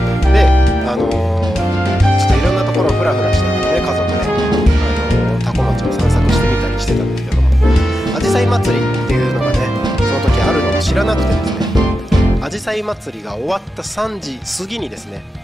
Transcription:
Already playing: A#1 A#3 D4 F4 G4 A#4 F5
0.06 E3 C4 D4 A#4
0.22 C2 A#3 E4 G4 A#4 D5 G5, ride
0.66 D2, hi-hat pedal, ride
0.97 C4 D4 F4 G4 A4
1.11 F2, ride
1.41 snare
1.55 F#2 C4 D4 F4 A4 C5 F5, hi-hat pedal, ride
1.71 snare
1.85 F3 A3 D4 G4, snare, ride
2.00 G2 C4 D4 G4 A4 C5 G5, snare, ride
2.30 D3 A3 C4 D4 G4 A4 D5, kick, crash
2.44 A#2, hi-hat pedal
2.74 C4 D#4 F#4 G#4 A#4, ride
2.78 F#4 G#4 D#5
2.89 G#2, ride
3.33 F#2, hi-hat pedal, ride
3.63 F#3 C4 D#4 G#4, muted upright bass stroke, ride
3.77 F2
4.07 F#3 A#3 C4 D#4 A#4, snare
4.21 D#2 C3 D#3 F#3 G#3 C4 D#4 G#4, hi-hat pedal
4.37 snare
4.52 A#3 D4 F4 G4 A4, snare
4.66 D2 D3 F3 G3 A#3 D4 F4 A#4, kick, crash
4.96 ride
5.10 A#1 A#3 D4 F4 G4 A4, hi-hat pedal, ride
5.40 ride
5.54 C2 A#2 E3 G3 G4, ride
5.58 A#3 C4
5.69 A#1
5.84 G1 C4 D4 E4 G4 C5
5.99 E1 A3 A#3 D4 A4, hi-hat pedal, ride
6.29 D3 F3 G3 A#3 D4 F4 A#4, snare, ride
6.43 G1
6.88 A#1 A#3 D4 F4 G4 A4, hi-hat pedal, ride
7.17 ride
7.32 C2, ride
7.62 A#2 E3 G3 A3 A#3 C4 D4 E4 G4 A4 C5
7.75 E2, hi-hat pedal, ride
8.05 muted upright bass stroke, snare
8.20 G2 A#2 D3 G3 A#3 D4 F4 G4 A4, ride
8.65 A#2 D3 F3 G3 A#3 D4 F4 G4 A#4 C5, hi-hat pedal, ride
8.79 snare
8.94 snare, ride
9.09 C3 E3 G3 A#3 C4 D4 E4 G4 A#4 C5, ride
9.40 A#3 D4 E4 G4 D5
9.53 A2 E3 G3 A#3 C4 E4 G4 C5, hi-hat pedal, ride
9.83 muted upright bass stroke, snare
9.98 G2 D3 F3 G3 A#3 D4 F4 A#4, ride
10.28 F3 A#3 D4 F4 G4 D5, kick, crash
10.42 F2 A#3 D4 F4 G4 A4, hi-hat pedal
10.72 F3 A#3 D4 F4 G4 D5, ride
10.86 C2 G3 A#3 C4 E4 G4 A#4 E5, ride
11.16 C4 D4 E4 G4 A#4, snare
11.30 E2, snare, hi-hat pedal
11.46 snare
11.60 snare
11.75 F1 F2 C3 D3 A3 C4 D4 F4 G4 A4 D5 G5 C6, kick, snare
12.12 F1 F2 C3 D3 A3 C4 D4 F4 G4 A4 D5 G5 C6, kick, snare, crash

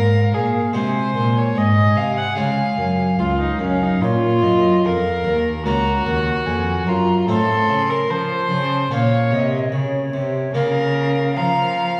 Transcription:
Already playing: G#2 C#4 F4 A#4 F5
0.32 A#2 G#4
0.73 C3 G#3 D#4 F#4 C5 G#5
1.15 A#2
1.37 C#5
1.55 G#2 D#5 G#5
1.96 C3 F5
2.18 F#5
2.36 C#3 G#3 C#4 F4 F5
2.78 F#2
3.19 C#2 F4 F5
3.40 D#4
3.59 F#2 C#4
3.83 D#4
4.01 A#2 F4 C#5
4.42 F#2 D#5
4.84 F2 A#4 F5
5.24 D#2
5.66 C#2 A#3 C#4 F4 F#4 A#5
6.06 D#2 F#5
6.46 F2 G#5
6.87 F#2 F4 A#5
7.28 A2 C4 D#4 F4 A4 C6
7.69 C#3
7.89 A#4
8.10 F3 C5 A5
8.50 C#3
8.91 A#2 A#3 C#4 F4 C#5 F5
9.31 C3 D#5
9.72 C#3 C#5
10.13 C3
10.54 C#3 A#3 C#4 F4 A#4 F5
11.36 F3 F5 A#5

